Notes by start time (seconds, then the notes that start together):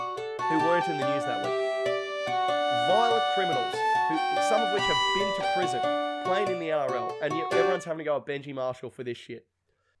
Already playing: F#4 F#5
0.17 A4
0.39 F#4 A5
0.59 G4
0.81 G5
1.02 D4
1.23 F#5
1.44 G4 E5
1.85 D5
2.27 F#4 F#5
2.48 D4
2.90 F#4
3.11 D5
3.53 F#4
3.73 A4 A5
3.95 F#4
4.15 G5
4.36 D4
4.58 F#5
4.78 G4 B5
5.20 D5
5.42 G5
5.62 F#4 F#5
5.83 D4
6.25 F#4
6.46 D5
6.88 F#4
7.09 A4
7.30 F#4
7.51 G3 D4 F#4 D5